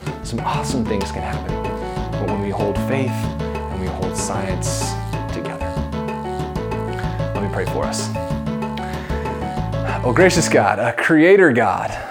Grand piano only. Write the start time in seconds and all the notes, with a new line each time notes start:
0.07 A3 A4 A5
0.39 F#3 F#4 F#5
0.55 A3 A4 A5
0.86 B3 B4 B5
1.17 F#3 F#4 F#5
1.50 A3 A4 B4
1.65 A3 A4 B4
1.82 F#3 F#4 F#5
2.13 C#4 C#5 E5
2.29 G3 G4 G5
2.60 C#4 C#5 E5
2.76 C#4 C#5 E5
3.08 C#4 C#5 E5
3.39 A3 A4 B4
3.71 F#3 F#4 F#5
4.02 A3 A4 B4
4.19 A3 A4 B4
4.34 F#3 F#4 F#5
4.66 C#4 C#5 E5
4.82 G3 G4 G5
5.14 C#4 C#5 E5
5.29 C#4 C#5 E5
5.61 C#4 C#5 E5
5.93 A3 A4 B4
6.24 F#3 F#4 F#5
6.56 A3 A4 B4
6.72 A3 A4 B4
6.88 F#3 F#4 F#5
7.19 C#4 C#5 E5
7.35 G3 G4 G5
7.67 C#4 C#5 E5
7.83 C#4 C#5 E5
8.15 C#4 C#5 E5
8.46 A3 A4 B4
8.78 F#3 F#4 F#5
9.10 A3 A4 B4
9.26 A3 A4 B4
9.41 F#3 F#4 F#5
9.73 C#4 C#5 E5
9.89 G3 G4 G5
10.21 C#4 C#5 E5
10.37 C#4 C#5 E5